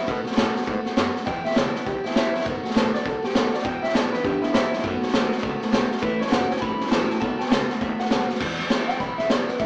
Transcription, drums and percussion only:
0.08 kick, snare
0.26 snare
0.32 snare
0.37 snare, hi-hat pedal
0.56 snare
0.62 snare
0.67 kick, snare
0.86 snare
0.97 snare, hi-hat pedal
1.16 snare
1.27 kick, snare
1.45 snare
1.51 snare
1.56 snare, hi-hat pedal
1.75 snare
1.86 kick, snare
2.05 snare
2.11 snare
2.16 snare, hi-hat pedal
2.35 snare
2.40 snare
2.46 kick, snare
2.65 snare
2.70 snare
2.76 snare, hi-hat pedal
2.95 snare
3.06 kick, snare
3.24 snare
3.30 snare
3.35 snare, hi-hat pedal
3.54 snare
3.59 snare
3.65 kick, snare
3.84 snare
3.89 snare
3.95 snare, hi-hat pedal
4.13 snare
4.25 kick, snare
4.43 snare
4.54 snare, hi-hat pedal
4.73 snare
4.79 snare
4.84 kick, snare
5.03 snare
5.08 snare
5.14 snare, hi-hat pedal
5.32 snare
5.38 snare
5.43 kick, snare
5.62 snare
5.73 snare, hi-hat pedal
5.92 snare
5.97 snare
6.03 kick, snare
6.21 snare
6.27 snare
6.32 snare, hi-hat pedal
6.51 snare
6.57 snare
6.62 kick, snare
6.80 snare
6.86 snare
6.92 snare, hi-hat pedal
7.10 snare
7.22 kick, snare
7.40 snare
7.46 snare
7.52 snare, hi-hat pedal
7.70 snare
7.81 kick, snare
7.99 snare
8.05 snare
8.11 snare, hi-hat pedal
8.29 snare
8.35 snare
8.40 kick, snare, crash
8.59 snare
8.70 snare, hi-hat pedal
8.89 snare
9.00 kick, snare
9.19 snare
9.30 snare, hi-hat pedal
9.48 snare
9.60 kick, snare

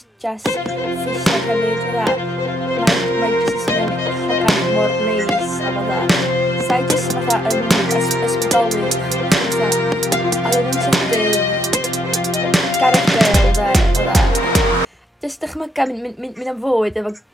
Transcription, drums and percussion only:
0.46 kick
0.66 kick
1.26 snare
2.07 kick
2.87 snare
3.48 kick
3.68 kick
3.88 kick
4.48 snare
5.29 kick
6.09 snare
6.61 kick
6.70 kick
6.90 kick, closed hi-hat
7.10 kick, closed hi-hat
7.30 closed hi-hat
7.50 closed hi-hat
7.71 snare, closed hi-hat
7.91 closed hi-hat
8.11 closed hi-hat
8.42 closed hi-hat
8.51 kick, closed hi-hat
8.71 closed hi-hat
8.91 closed hi-hat
9.12 closed hi-hat
9.32 snare, closed hi-hat
9.52 closed hi-hat
9.72 closed hi-hat
9.92 kick
10.03 closed hi-hat
10.12 kick, closed hi-hat
10.32 kick, closed hi-hat
10.52 closed hi-hat
10.73 closed hi-hat
10.93 snare, closed hi-hat
11.13 closed hi-hat
11.33 closed hi-hat
11.64 closed hi-hat
11.73 kick, closed hi-hat
11.84 closed hi-hat
11.93 closed hi-hat
12.13 closed hi-hat
12.24 closed hi-hat
12.34 closed hi-hat
12.54 snare, closed hi-hat
12.74 closed hi-hat
12.94 snare, closed hi-hat
13.05 kick, snare
13.14 kick
13.21 snare
13.25 closed hi-hat
13.34 kick, snare, closed hi-hat
13.54 closed hi-hat
13.75 kick, snare, closed hi-hat
13.95 closed hi-hat
14.15 kick, snare, closed hi-hat
14.35 closed hi-hat
14.55 kick, snare, closed hi-hat

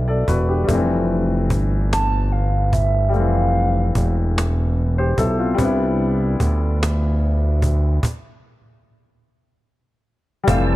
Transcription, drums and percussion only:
0.28 cajon bass
0.69 cajon bass
1.50 cajon bass
1.93 cajon slap
2.73 cajon bass
3.14 cajon slap
3.95 cajon bass
4.38 cajon slap
5.18 cajon bass
5.58 cajon bass
6.40 cajon bass
6.83 cajon slap
7.62 cajon bass
8.03 cajon bass, cajon slap
10.48 cajon bass

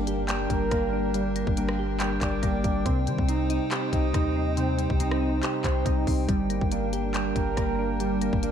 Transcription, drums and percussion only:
0.07 closed hi-hat
0.29 clap, closed hi-hat
0.50 kick, closed hi-hat
0.71 kick, cross-stick, closed hi-hat
1.14 closed hi-hat
1.36 closed hi-hat
1.47 kick
1.57 closed hi-hat
1.69 cross-stick
2.00 clap, closed hi-hat
2.21 kick, clap, closed hi-hat
2.43 kick, closed hi-hat
2.64 kick, closed hi-hat
2.86 kick, closed hi-hat
3.07 closed hi-hat
3.19 kick
3.29 closed hi-hat
3.50 closed hi-hat
3.71 clap, closed hi-hat
3.93 kick, closed hi-hat
4.14 kick, cross-stick, closed hi-hat
4.57 closed hi-hat
4.79 closed hi-hat
4.90 kick
5.00 closed hi-hat
5.11 cross-stick
5.43 clap, closed hi-hat
5.64 kick, clap, closed hi-hat
5.86 kick, closed hi-hat
6.07 kick, open hi-hat
6.29 kick, closed hi-hat
6.50 closed hi-hat
6.61 kick
6.72 closed hi-hat
6.93 closed hi-hat
7.14 clap, closed hi-hat
7.36 kick, closed hi-hat
7.57 kick, cross-stick, closed hi-hat
8.00 closed hi-hat
8.21 closed hi-hat
8.33 kick
8.43 closed hi-hat

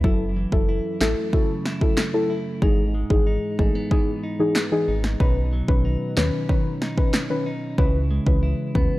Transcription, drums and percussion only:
0.04 kick
0.52 kick
1.01 snare, clap
1.33 kick
1.66 snare
1.81 kick
1.97 snare, clap
2.62 kick
3.10 kick
3.59 kick
3.91 kick
4.55 snare, clap
5.04 snare
5.20 kick
5.68 kick
6.17 snare, clap
6.49 kick
6.82 snare
6.98 kick
7.14 snare, clap
7.78 kick
8.27 kick
8.75 kick

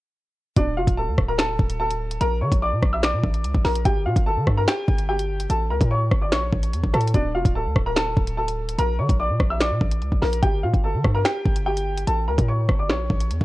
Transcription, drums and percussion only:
0.56 kick, closed hi-hat
0.87 kick, closed hi-hat
1.18 kick, cross-stick
1.39 finger snap, snare, closed hi-hat
1.59 kick
1.70 closed hi-hat
1.91 closed hi-hat
2.11 closed hi-hat
2.21 closed hi-hat
2.52 kick, closed hi-hat
2.83 kick, cross-stick
3.03 finger snap, snare, closed hi-hat
3.24 kick
3.34 closed hi-hat
3.44 closed hi-hat
3.55 kick
3.65 snare, open hi-hat
3.75 closed hi-hat
3.85 kick, closed hi-hat
4.16 kick, closed hi-hat
4.47 kick, cross-stick
4.68 finger snap, snare, closed hi-hat
4.88 kick
4.99 closed hi-hat
5.19 closed hi-hat
5.40 closed hi-hat
5.50 closed hi-hat
5.81 kick, closed hi-hat
6.11 kick, cross-stick
6.32 finger snap, snare, closed hi-hat
6.52 kick
6.63 closed hi-hat
6.73 closed hi-hat
6.83 kick
6.94 cross-stick, closed hi-hat
7.00 closed hi-hat
7.07 closed hi-hat
7.14 kick, closed hi-hat
7.45 kick, closed hi-hat
7.76 kick, cross-stick
7.96 finger snap, snare, closed hi-hat
8.17 kick
8.27 closed hi-hat
8.48 closed hi-hat
8.69 closed hi-hat
8.79 closed hi-hat
9.09 kick, closed hi-hat
9.40 kick, cross-stick
9.61 finger snap, snare, closed hi-hat
9.81 kick
9.92 closed hi-hat
10.02 closed hi-hat
10.12 kick
10.22 snare, open hi-hat
10.33 closed hi-hat
10.43 kick, closed hi-hat
10.74 kick, closed hi-hat
11.04 kick, cross-stick
11.25 finger snap, snare, closed hi-hat
11.46 kick
11.56 closed hi-hat
11.77 closed hi-hat
11.98 closed hi-hat
12.07 closed hi-hat
12.38 kick, closed hi-hat
12.69 kick, cross-stick
12.90 finger snap, snare, closed hi-hat
13.10 kick
13.20 closed hi-hat
13.31 closed hi-hat
13.41 kick

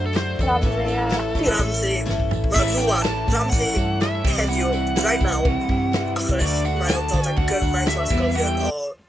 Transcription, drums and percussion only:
0.14 snare, open hi-hat, tambourine
0.39 kick, open hi-hat, tambourine
0.63 kick, open hi-hat, tambourine
0.87 open hi-hat, tambourine
1.11 snare, open hi-hat, tambourine
1.35 kick, open hi-hat, tambourine
1.47 kick
1.59 kick, open hi-hat, tambourine
1.84 open hi-hat
2.08 snare, tambourine
2.20 kick
2.31 mid tom, tambourine
2.44 kick
2.55 kick, crash, tambourine
2.80 tambourine
3.04 snare, tambourine, crash
3.28 kick, tambourine
3.52 kick, tambourine, crash
3.76 kick, tambourine
4.01 snare, tambourine, crash
4.24 kick, tambourine, crash
4.47 tambourine, crash
4.73 tambourine
4.96 snare, tambourine, crash
5.20 kick, tambourine
5.45 kick, tambourine, crash
5.69 kick
5.93 snare, tambourine, crash
6.18 tambourine
6.29 kick
6.40 kick, tambourine, crash
6.65 tambourine
6.89 snare, tambourine, crash
7.13 kick, tambourine
7.37 kick, tambourine, crash
7.62 kick, tambourine
7.86 snare, tambourine, crash
8.10 kick, tambourine, crash
8.35 tambourine, crash
8.60 tambourine

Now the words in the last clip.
Ramsey, ie. Yeah. Ramsey, mae rwan, Ramsey heddiw, right now, achos mae o'n dod â gymaint o asgofion o